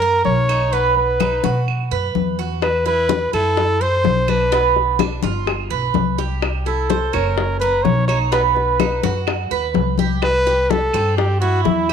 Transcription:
Already playing: F#2 A#4
0.01 A#4, high conga
0.25 B1 C#5, high conga
0.49 D#4, claves
0.72 B3 B4, high conga
0.96 B4, high conga
1.20 D#4, high conga, claves
1.44 B2 F#4, high conga
1.68 high conga, claves
1.91 F#2 B4, high conga
2.15 E2, high conga
2.39 F#4
2.62 B4, high bongo, high conga, claves
2.86 E4 B4, high bongo, high conga
3.09 B4, high bongo, high conga
3.33 F#2 E4 A4, high bongo, high conga, claves
3.57 high bongo, high conga
3.81 C5, high conga
4.04 B1, high bongo, low bongo, high conga
4.28 D4 B4, high bongo, high conga, claves
4.52 B3, high bongo
4.76 high bongo, high conga
4.99 D4, high bongo, high conga, claves
5.23 G1 F4, high bongo, high conga
5.47 high bongo, high conga, claves
5.70 B1 B4, high conga
5.94 C2, high bongo, low bongo, high conga
6.18 G4, high bongo
6.42 high bongo, high conga, claves
6.66 E4 A4, high bongo, high conga
6.90 C5, high bongo, high conga
7.13 F#1 C#4 A#4, high bongo, high conga, claves
7.37 high bongo, high conga
7.60 A#4 B4, high conga
7.84 B1 C#5, high bongo, low bongo, high conga
8.08 D#4 C#5, high bongo, claves
8.32 B3 B4, high bongo, high conga
8.55 B4, high bongo, high conga
8.80 D#4, high bongo, high conga, claves
9.03 F#2 F#4, high bongo, high conga
9.27 high bongo, high conga, claves
9.51 D#2 B4, high conga
9.74 C2, high bongo, low bongo, high conga
9.98 G4, high bongo, high conga
10.22 B4, high bongo, high conga, claves
10.46 G4, high bongo, high conga
10.70 A4, high bongo, high conga
10.94 G2 C4, high bongo, high conga, claves
11.17 G4, high bongo, high conga
11.40 E4 F#4, high conga
11.64 E2 E4, high bongo, low bongo, high conga
11.89 G4, high bongo, claves

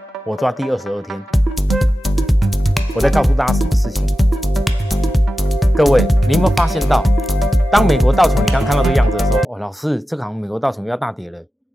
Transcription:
0.15 G3
0.38 G3
0.62 G3
0.86 G3
1.10 G3
1.33 G3 G4, kick, closed hi-hat, cabasa
1.47 C5, low bongo
1.57 G1, closed hi-hat, cabasa
1.70 G3 C5, closed hi-hat, cabasa
1.81 kick, closed hi-hat, cabasa
1.95 F5
2.05 G1 G3, closed hi-hat, cabasa
2.18 closed hi-hat, low bongo, cabasa
2.29 kick, closed hi-hat, cabasa
2.42 G3, mid tom, cabasa
2.53 G1, closed hi-hat, cabasa
2.66 closed hi-hat, mid tom, cabasa
2.77 G3, finger snap, kick, closed hi-hat, cabasa
2.89 low bongo, cabasa
3.00 G1 G4, closed hi-hat, cabasa
3.13 G3 G4, closed hi-hat, cabasa
3.24 kick, closed hi-hat, cabasa
3.48 G1 G3, closed hi-hat, cabasa
3.61 closed hi-hat, low bongo, cabasa
3.71 kick, closed hi-hat, cabasa
3.85 G3
3.96 G1, closed hi-hat, cabasa
4.08 closed hi-hat, cabasa
4.19 G3, kick, closed hi-hat, cabasa
4.32 low bongo, cabasa
4.43 G1, closed hi-hat, cabasa
4.55 G3, closed hi-hat, cabasa
4.67 finger snap, kick, closed hi-hat, cabasa
4.79 mid tom, cabasa
4.91 G1 G3, closed hi-hat, cabasa
5.04 closed hi-hat, low bongo, cabasa
5.15 kick, closed hi-hat, cabasa
5.27 G3
5.38 G1, closed hi-hat, cabasa
5.51 closed hi-hat, cabasa
5.62 G3, kick, closed hi-hat, cabasa
5.75 low bongo
5.86 G1, closed hi-hat, cabasa
5.99 G3, closed hi-hat, cabasa
6.10 kick, closed hi-hat, cabasa
6.23 mid tom, cabasa
6.34 G1 G3, closed hi-hat, cabasa
6.46 closed hi-hat, mid tom, low bongo, cabasa
6.57 finger snap, kick, closed hi-hat, cabasa
6.70 G3, cabasa
6.81 G1, closed hi-hat, cabasa
6.94 closed hi-hat, cabasa
7.05 G3, kick, closed hi-hat, cabasa
7.18 low bongo
7.29 G1, closed hi-hat, cabasa
7.42 G3, closed hi-hat, cabasa
7.53 kick, closed hi-hat, cabasa
7.76 G1 G3, closed hi-hat, cabasa
7.89 closed hi-hat, low bongo, cabasa
8.00 kick, closed hi-hat, cabasa
8.13 G3, cabasa
8.24 G1, closed hi-hat, cabasa
8.37 G3, closed hi-hat, cabasa
8.48 G3, finger snap, kick, closed hi-hat, cabasa
8.60 A3, mid tom, low bongo, cabasa
8.72 G1, closed hi-hat, cabasa
8.84 F3, closed hi-hat, cabasa
8.95 kick, closed hi-hat, cabasa
9.08 low bongo
9.19 G1 G3, closed hi-hat, cabasa
9.32 C5, closed hi-hat, cabasa

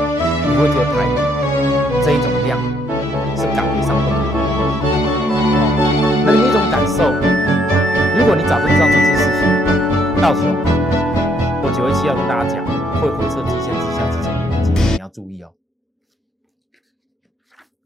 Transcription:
Already playing: D3 A3 D4 F#4 A4 D5 D6
0.18 E2 E3 D4 E4 E5 E6
0.42 D2 D3 D4 A4 D5 D6
0.93 B1 B2 D3 B3 B4 B5
1.16 D2 D3 B3 D4 D5 D6
1.40 C#2 C#3 C#4 G4 C#5 C#6
1.67 B4
1.89 B1 B2 D3 B3 B4 B5
1.93 B4
2.16 B3
2.40 G4
2.64 B4
2.87 C#2 C#3 E3 A3 C#4 E4 A4 C#5
2.99 E4 G4 E5
3.11 E3 A3 C#4 E4 A4 C#5 A5
3.24 E4 G4 E5
3.37 E3 A3 C#4 E4 A4 C#5 G5
3.48 E4 G4 E5
3.61 E3 C#4 E4 A4 C#5
3.74 E4 G4 E5
3.85 C#3 A3 C#4 E4 A4 C#5 C#6
3.89 E3
3.97 E4 G4 E5
4.09 E3 A3 C#4 E4 A4 C#5 D6
4.21 E4 G4 E5
4.33 E3 A3 C#4 E4 A4 C#5 C#6
4.45 E4 G4 E5
4.56 E3 C#4 E4 A4 C#5
4.68 E4 G4 E5
4.80 D2 D3 F#3 A3 D4 F#4 A4 A5
4.92 D4 F#4 F#5
5.04 F#3 D4 F#4 A4 A5 C#6
5.16 D4 F#4 F#5
5.28 F#3 D4 F#4 A4 A5 B5
5.38 F#4 F#5
5.43 D4
5.51 F#3 D4 A4 D5 A5
5.55 F#4
5.63 F#4 F#5
5.67 D4
5.75 F#3 A3 F#4 A4 A5
5.79 D4 F#4 A5
5.87 F#4 F#5
5.91 D4
5.98 D4 A4 A5
6.02 F#3 D4 F#4 A4 C#6
6.11 D4 F#4 F#5
6.23 F#3 D4 F#4 A4 A5 E6
6.37 D4 F#4 F#5
6.48 F#3 D4 F#4 A4 D5 A5
6.61 D4 F#4 F#5
6.73 F#1 F#2 F#3 A3 D4 A4 D5 D6
6.97 F#1 F#2 A3 D4 A4 D5 F#6
7.21 F#1 F#2 A3 D4 F#4 A4 D5 A6
7.46 F#1 F#2 D4 A4 D5 G#6
7.69 F#1 F#2 A3 D4 A4 D5 A6
7.94 F#1 F#2 A3 D4 A4 D5
8.19 F#1 F#2 D4 F#4 A4 D5
8.43 F#1 F#2 D4 A4 D5 F#6
8.67 F#1 F#2 A3 D4 A4 D5 B6
8.91 F#1 F#2 A3 D4 A4 D5
9.15 F#1 F#2 A3 D4 F#4 A4 D5 A6
9.41 F#1 F#2 D4 A4 D5
9.66 F#1 F#2 F#3 A3 D4 A4 D5 F#6
9.90 F#1 F#2 A3 D4 A4 D5 E6
10.14 F#1 F#2 A3 D4 F#4 A4 D5 D6
10.40 F#1 F#2 D4 A4 D5
10.64 E1 E2 E3 B3 D4 B4 E5
10.90 E1 E2 G#3 D4 B4 E5 A5
11.13 E1 E2 E3 B3 D4 B4 E5 G#5
11.17 D4
11.39 E1 E2 D4 G#4 B4 E5
11.64 F#1 F#2 F#3 A3 C#4 A4 C#5 C#6
11.89 F#1 F#2 A3 C#4 A4 C#5
12.14 F#1 F#2 C#4 A4 C#5 B5
12.40 F#1 F#2 C#4 A4 C#5 A5
12.66 E1 E2 E3 A3 C#4 A4 D6
12.70 E5
12.92 E1 E2 A3 C#4 A4 E5
13.18 E1 E2 E3 A3 C#4 E4 A4 E5 C#6
13.45 E1 E2 E4 F#4 A4 E5
13.71 E1 E2 E3 G#3 B3 E4 G#4 E5
13.80 E2
13.87 E2
13.96 E1 E2 B3 D4 G#4 E5
14.03 E2
14.12 E2
14.20 E2 E5
14.24 E1 E2 C#4 G#4
14.35 E2
14.43 E2
14.50 E1 E2 B3 G#4 B4 E5
14.58 E2
14.66 E2
14.76 A1 A2 C#4 E4, concert bass drum, crash
14.93 E4

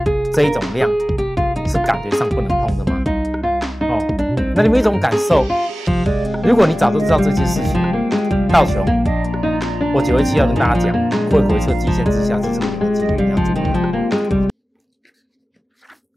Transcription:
0.06 F1 G#4, kick, closed hi-hat
0.25 closed hi-hat
0.34 cross-stick
0.43 A#4
0.62 D#1, finger snap, snare, closed hi-hat
0.81 G#4
1.00 closed hi-hat
1.09 F1, kick
1.18 G4, closed hi-hat
1.37 F1 F4, kick, closed hi-hat
1.56 D#4, closed hi-hat
1.65 F1, kick
1.75 F4, closed hi-hat
1.84 cross-stick
1.93 A#4
2.12 G#4, finger snap, snare, closed hi-hat
2.18 closed hi-hat
2.25 closed hi-hat
2.31 F1 G4, kick, closed hi-hat
2.50 F1 F4, kick, closed hi-hat
2.68 F1, kick, open hi-hat
2.87 C2 C4, kick, closed hi-hat
3.06 C2 D#4, kick, closed hi-hat
3.25 closed hi-hat
3.34 cross-stick
3.43 F4
3.62 finger snap, snare, closed hi-hat
3.81 D#4
4.00 closed hi-hat
4.09 C2, kick
4.18 D4, closed hi-hat
4.28 C3
4.37 C2 C4, kick, closed hi-hat
4.56 C3 D4, closed hi-hat
4.65 C2, kick
4.75 D#4, closed hi-hat
4.84 cross-stick
4.93 G2 A#4
5.12 G#4, finger snap, snare, closed hi-hat, reverse cymbal
5.31 C2 G4, kick, closed hi-hat
5.50 F4
5.87 F1 F3 G4 F5 G5, kick, closed hi-hat, crash
6.06 F1 G#3 D5, kick, closed hi-hat
6.24 C4, closed hi-hat
6.34 cross-stick
6.43 A#3 F4
6.62 D#1 G4, finger snap, snare, closed hi-hat
6.81 G#3 F4
7.00 D#5, closed hi-hat
7.09 F1, kick
7.18 G3 G#3 F5, closed hi-hat
7.37 F1 F3 G3, kick, closed hi-hat
7.56 D#3 G#3 G5, closed hi-hat
7.65 F1, kick
7.75 F3 C4, closed hi-hat
7.84 cross-stick
7.93 A#3 F4
8.12 G#3 G4, finger snap, snare, closed hi-hat
8.18 closed hi-hat
8.25 closed hi-hat
8.31 F1 G3 F4, kick, closed hi-hat
8.49 F1 F3 F5, kick, closed hi-hat
8.68 F1 G#3 D5, kick, open hi-hat
8.87 A#1 A#2 A#3 F4 D5 A#5, kick, closed hi-hat
9.05 A#1 F3 D4 D#5, kick, closed hi-hat
9.25 A#3, closed hi-hat
9.34 cross-stick
9.43 D4 D#4
9.62 F4, finger snap, snare, closed hi-hat
9.81 D4
10.00 F5, closed hi-hat
10.09 A#1, kick
10.18 F3 C4 G5, closed hi-hat
10.28 A#2
10.37 A#1 A#2 A#3, kick, closed hi-hat
10.56 A#2 D#3 F3 G#5, closed hi-hat
10.65 A#1, kick
10.74 F3 A#3, closed hi-hat
10.84 cross-stick
10.93 F2 A#3 D4
11.12 G#3 F4, finger snap, snare, closed hi-hat
11.31 A#1 G3 D4, kick, closed hi-hat
11.50 A#1 F3 G5, kick, closed hi-hat
11.68 A#1 F3 F5, kick, open hi-hat
11.87 F1 F3 G#3 G5, kick, closed hi-hat
12.06 F1 G#3 C4 D5, kick, closed hi-hat
12.24 F4, closed hi-hat
12.34 cross-stick
12.43 A#3 G4
12.62 D#1 G#4, finger snap, snare, closed hi-hat
12.81 G#3 G4
13.00 D#5, closed hi-hat
13.09 F1, kick
13.18 G3 C4 F5, closed hi-hat
13.37 F1 F3 G#3, kick, closed hi-hat
13.56 D#3 C4 G5, closed hi-hat
13.65 F1, kick
13.75 F3 F4, closed hi-hat
13.84 cross-stick
13.93 A#3 G4
14.12 G#3 G#4, finger snap, snare, closed hi-hat
14.18 closed hi-hat
14.25 closed hi-hat
14.31 F1 G3 G4, kick, closed hi-hat

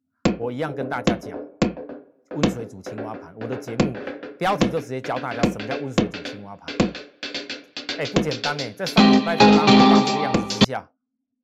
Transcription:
0.25 kick
0.41 closed hi-hat
0.68 closed hi-hat
0.81 closed hi-hat
0.95 closed hi-hat
1.07 kick
1.23 closed hi-hat
1.34 closed hi-hat
1.62 kick
1.76 closed hi-hat
1.89 closed hi-hat
2.31 closed hi-hat
2.43 kick, closed hi-hat
2.59 closed hi-hat
2.86 closed hi-hat
2.98 closed hi-hat
3.14 closed hi-hat
3.41 closed hi-hat
3.52 closed hi-hat
3.67 closed hi-hat
3.80 kick
3.94 closed hi-hat
3.96 closed hi-hat
4.00 closed hi-hat
4.02 closed hi-hat
4.04 closed hi-hat
4.07 closed hi-hat
4.22 closed hi-hat
4.50 closed hi-hat
4.60 kick, closed hi-hat
4.77 closed hi-hat
5.04 closed hi-hat
5.16 closed hi-hat
5.31 closed hi-hat
5.34 closed hi-hat
5.39 closed hi-hat
5.43 kick
5.59 closed hi-hat
5.71 closed hi-hat
5.98 kick
6.14 closed hi-hat
6.25 closed hi-hat
6.68 closed hi-hat
6.80 kick, closed hi-hat
6.94 closed hi-hat
7.23 closed hi-hat
7.34 closed hi-hat
7.49 closed hi-hat
7.76 closed hi-hat
7.89 closed hi-hat
8.05 closed hi-hat
8.16 kick
8.31 closed hi-hat
8.43 closed hi-hat
8.58 closed hi-hat
8.86 closed hi-hat
8.98 G#3 C4 D#4 G4, kick, closed hi-hat
9.13 closed hi-hat
9.40 G#3 C4 D#4 G#4, closed hi-hat
9.52 closed hi-hat
9.67 G#3 C4 D#4 G4, closed hi-hat
9.79 G#3 C4 D#4 G4, kick
9.95 closed hi-hat
10.07 closed hi-hat
10.34 kick
10.50 closed hi-hat
10.61 G#3, closed hi-hat

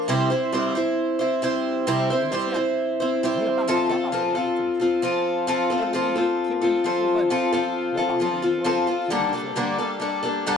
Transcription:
0.08 C3 G3 C4 E4 C5
0.30 C4 E4 C5
0.52 G3 C4 E4 C5
0.75 C4 E4 C5
1.19 C4 E4 C5
1.42 G3 C4 E4 C5
1.87 C3 G3 C4 E4 C5
2.10 C4 E4 C5
2.32 G3 C4 E4 C5
2.54 C4 E4 C5
3.00 C4 E4 C5
3.23 G3 C4 E4 C5
3.68 F3 C4 F4 A4
3.89 C4 F4 A4
4.12 F3 C4 F4 A4
4.35 C4 F4 A4
4.80 C4 F4 A4
5.02 F3 C4 F4 A4
5.47 F3 C4 F4 A4
5.70 C4 F4 A4
5.93 F3 C4 F4 A4
6.16 C4 F4 A4
6.61 C4 F4 A4
6.84 F3 C4 F4 A4
7.30 F3 C4 F4 A4
7.53 F3 C4 F4 A4
7.97 C4 F4 A4
8.20 F3 C4 F4 A4
8.42 C4 F4 A4
8.64 F3 C4 F4 A4
8.87 C4 F4 A4
9.10 G2 D3 G3 A#3 D4 A4
9.33 G3 A#3 D4 A4
9.56 G2 D3 G3 A#3 D4 A4
9.78 G3 A#3 D4 A4
10.00 G3 A#3 D4 A4
10.23 G3 A#3 D4 A4
10.46 G2 D3 G3 A#3 D4 A4

